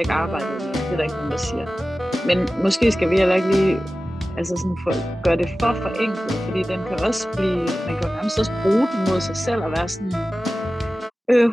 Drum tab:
HH |x-x-x-x-x-x-x-x-|x-x-x-x-x-x-----|x-x-x-x-x-x-x-x-|x-x-x-x-x-x-x-x-|
TB |----x-------x---|----x-----------|----x-------x---|----x-------x---|
SD |---oo-------o--o|---oo-------o---|---oo-------o--o|---oo-------o--o|
FT |----------------|---------------o|----------------|----------------|
BD |o-------o-----o-|o-o-----o-----o-|o-------o-----o-|o-------o-----o-|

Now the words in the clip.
ikke arbejdede mere. Det er der ikke nogen, der siger. Men måske skal vi heller ikke lige altså sådan for, gøre det for forenklet, fordi den kan også blive, man kan jo nærmest også bruge den mod sig selv og være sådan, øh,